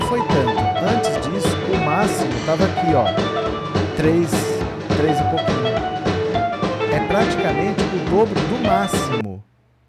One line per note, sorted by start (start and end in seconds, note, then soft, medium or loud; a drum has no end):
0.01 0.17 D2 loud
0.01 0.28 D3 medium
0.01 0.20 B5 loud
0.01 kick loud
0.01 snare soft
0.18 0.30 A5 medium
0.18 muted upright bass stroke medium
0.18 snare soft
0.29 0.45 F#2 medium
0.29 0.46 D3 medium
0.29 0.47 A3 loud
0.29 0.47 D4 loud
0.29 0.47 F#4 medium
0.29 0.47 B5 medium
0.29 kick medium
0.29 snare loud
0.29 hi-hat pedal medium
0.47 0.59 D4 soft
0.47 0.59 F#4 medium
0.47 0.57 A5 loud
0.47 muted upright bass stroke medium
0.47 snare soft
0.53 snare soft
0.57 0.74 G2 medium
0.57 1.14 A2 medium
0.57 0.75 F#5 loud
0.57 kick loud
0.57 snare soft
0.76 0.86 E5 medium
0.76 snare soft
0.87 1.03 A2 medium
0.87 1.04 D3 loud
0.87 1.04 A3 loud
0.87 1.05 D4 loud
0.87 1.03 F#4 loud
0.87 1.04 F#5 medium
0.87 kick medium
0.87 snare loud
0.87 hi-hat pedal medium
1.05 1.17 D4 medium
1.05 1.16 F#4 medium
1.05 1.15 E5 medium
1.05 muted upright bass stroke medium
1.05 snare soft
1.15 1.31 D2 loud
1.15 1.43 D3 medium
1.15 1.34 D5 loud
1.15 kick loud
1.15 snare soft
1.33 1.45 B4 medium
1.33 muted upright bass stroke medium
1.33 snare soft
1.45 1.60 F#2 medium
1.45 1.62 D3 medium
1.45 1.62 A3 medium
1.45 1.62 D4 medium
1.45 1.61 F#4 medium
1.45 1.61 D5 medium
1.45 kick medium
1.45 snare loud
1.45 hi-hat pedal medium
1.61 1.74 D4 soft
1.61 1.73 F#4 medium
1.61 1.73 B4 medium
1.61 snare soft
1.68 snare soft
1.73 1.89 A2 loud
1.73 2.29 A2 medium
1.73 2.29 F#4 loud
1.73 kick loud
1.73 snare medium
1.91 muted upright bass stroke medium
2.02 2.18 B2 medium
2.02 2.19 D3 loud
2.02 2.19 A3 medium
2.02 2.19 D4 loud
2.02 2.18 F#4 loud
2.02 kick medium
2.02 snare medium
2.02 hi-hat pedal medium
2.19 2.31 D4 soft
2.19 2.30 F#4 medium
2.19 muted upright bass stroke medium
2.19 snare medium
2.31 2.47 D2 loud
2.31 2.58 D3 medium
2.31 kick loud
2.31 snare soft
2.31 crash loud
2.48 muted upright bass stroke medium
2.48 snare soft
2.59 2.75 F#2 medium
2.59 2.77 D3 medium
2.59 2.77 A3 medium
2.59 2.77 D4 medium
2.59 2.77 F#4 medium
2.59 kick medium
2.59 snare loud
2.59 hi-hat pedal medium
2.77 2.89 D4 soft
2.77 2.89 F#4 medium
2.77 3.05 F#5 medium
2.77 muted upright bass stroke medium
2.77 snare soft
2.88 3.04 G2 medium
2.88 3.45 A2 medium
2.88 kick loud
2.88 snare soft
3.06 3.17 E5 medium
3.06 muted upright bass stroke medium
3.06 snare soft
3.17 3.33 A2 medium
3.17 3.45 D3 medium
3.17 3.46 A3 loud
3.17 3.46 D4 loud
3.17 3.46 F#4 loud
3.17 3.36 D5 medium
3.17 kick medium
3.17 snare loud
3.17 hi-hat pedal medium
3.34 3.46 E5 medium
3.34 muted upright bass stroke medium
3.34 snare soft
3.41 snare soft
3.46 3.62 D2 loud
3.46 3.72 D3 loud
3.46 3.74 D5 loud
3.46 kick loud
3.46 snare soft
3.63 muted upright bass stroke medium
3.63 snare soft
3.73 3.91 F#2 medium
3.73 3.91 D3 medium
3.73 3.92 A3 medium
3.73 3.91 D4 medium
3.73 3.90 F#4 medium
3.73 kick medium
3.73 snare loud
3.73 hi-hat pedal medium
3.91 4.03 D4 soft
3.91 4.03 F#4 medium
3.91 snare soft
3.98 snare soft
4.03 4.59 A2 medium
4.03 4.19 A2 medium
4.03 kick loud
4.03 snare soft
4.22 snare soft
4.32 4.48 B2 medium
4.32 4.49 D3 medium
4.32 4.49 A3 medium
4.32 4.49 D4 loud
4.32 4.48 F#4 loud
4.32 kick medium
4.32 snare loud
4.32 hi-hat pedal medium
4.49 4.61 D4 soft
4.49 4.61 F#4 medium
4.49 muted upright bass stroke medium
4.49 snare soft
4.61 4.77 D2 loud
4.61 4.88 D3 loud
4.61 kick loud
4.61 snare soft
4.79 muted upright bass stroke medium
4.79 snare soft
4.89 5.06 F#2 medium
4.89 5.07 D3 medium
4.89 5.07 A3 medium
4.89 5.07 D4 medium
4.89 5.05 F#4 loud
4.89 kick medium
4.89 snare loud
4.89 hi-hat pedal medium
5.06 5.19 D4 soft
5.06 5.18 F#4 medium
5.06 5.36 F#5 medium
5.06 muted upright bass stroke medium
5.06 snare soft
5.18 5.34 G2 medium
5.18 5.74 A2 medium
5.18 kick loud
5.18 snare soft
5.36 5.48 E5 medium
5.36 muted upright bass stroke medium
5.36 snare soft
5.46 5.63 A2 medium
5.46 5.64 D3 medium
5.46 5.64 A3 medium
5.46 5.65 D4 loud
5.46 5.63 F#4 loud
5.46 5.64 D5 loud
5.46 kick medium
5.46 snare loud
5.46 hi-hat pedal loud
5.65 5.77 D4 soft
5.65 5.76 F#4 medium
5.65 5.77 E5 medium
5.65 muted upright bass stroke medium
5.65 snare soft
5.76 5.92 D2 medium
5.76 6.04 D3 loud
5.76 6.05 F#5 loud
5.76 kick loud
5.76 snare soft
5.95 muted upright bass stroke medium
5.95 snare soft
6.05 6.21 F#2 medium
6.05 6.22 D3 medium
6.05 6.22 A3 medium
6.05 6.23 D4 medium
6.05 6.22 F#4 medium
6.05 kick medium
6.05 snare loud
6.05 hi-hat pedal medium
6.23 6.35 D4 soft
6.23 6.34 F#4 medium
6.23 muted upright bass stroke medium
6.23 snare soft
6.29 snare soft
6.34 6.50 A2 medium
6.34 6.62 B2 medium
6.34 6.52 F5 loud
6.34 kick loud
6.34 snare soft
6.51 6.63 D5 medium
6.51 muted upright bass stroke medium
6.51 snare soft
6.62 6.91 A2 loud
6.62 6.79 B2 medium
6.62 6.80 C5 loud
6.62 kick medium
6.62 snare loud
6.62 hi-hat pedal loud
6.80 6.91 A4 medium
6.80 muted upright bass stroke medium
6.80 snare soft
6.86 snare soft
6.91 7.07 G1 medium
6.91 7.47 G2 medium
6.91 7.09 G#4 medium
6.91 kick loud
6.91 snare soft
7.09 7.21 G4 medium
7.09 muted upright bass stroke medium
7.09 snare soft
7.20 7.36 B1 medium
7.20 7.38 D3 medium
7.20 7.38 G3 medium
7.20 7.38 B3 loud
7.20 7.38 F4 medium
7.20 7.37 G4 loud
7.20 kick medium
7.20 snare loud
7.20 hi-hat pedal medium
7.38 7.50 B3 medium
7.38 7.66 G4 medium
7.38 7.49 G4 medium
7.38 muted upright bass stroke medium
7.38 snare soft
7.49 7.65 B1 medium
7.49 7.76 D3 medium
7.49 kick loud
7.49 snare soft
7.67 snare soft
7.78 7.94 D2 medium
7.78 7.95 D3 medium
7.78 7.95 G3 loud
7.78 7.95 B3 loud
7.78 7.95 G4 loud
7.78 kick medium
7.78 snare loud
7.78 hi-hat pedal medium
7.95 8.07 B3 soft
7.95 8.07 G4 medium
7.95 muted upright bass stroke medium
7.95 snare soft
8.06 8.22 G1 medium
8.06 8.62 G2 loud
8.06 kick loud
8.06 snare soft
8.24 muted upright bass stroke medium
8.24 snare soft
8.35 8.51 B1 medium
8.35 8.52 D3 medium
8.35 8.53 G3 medium
8.35 8.53 B3 medium
8.35 8.51 G4 loud
8.35 kick medium
8.35 snare loud
8.35 hi-hat pedal medium
8.53 8.65 B3 soft
8.53 8.64 G4 medium
8.53 muted upright bass stroke medium
8.53 snare soft
8.64 8.80 D2 medium
8.64 8.92 B2 medium
8.64 8.82 F5 loud
8.64 kick loud
8.64 snare soft
8.82 8.92 D5 medium
8.82 muted upright bass stroke medium
8.82 snare soft
8.93 9.09 E2 loud
8.93 9.21 C#3 medium
8.93 9.11 D5 medium
8.93 kick medium
8.93 snare loud
8.93 hi-hat pedal medium
9.11 9.21 A4 medium
9.11 snare soft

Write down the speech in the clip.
foi tanto. Antes disso, o máximo estava aqui, ó. 3, 3 e pouquinho. É praticamente o dobro do máximo